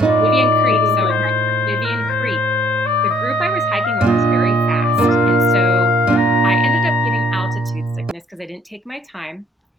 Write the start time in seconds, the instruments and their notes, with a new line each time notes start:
0.00 nylon-string guitar A2 D#4
0.05 nylon-string guitar F4, oboe D5
1.10 oboe C5
1.85 oboe A#4
2.10 oboe C5
2.86 oboe D5
3.10 oboe D#5
3.84 oboe F5
4.01 nylon-string guitar A#2 D4
4.07 nylon-string guitar F4, oboe D#5
4.82 oboe D5
4.98 nylon-string guitar A#2 D4
5.04 nylon-string guitar F4
5.09 oboe F5
6.07 nylon-string guitar A#2 D4
6.13 nylon-string guitar F4
6.17 oboe A#5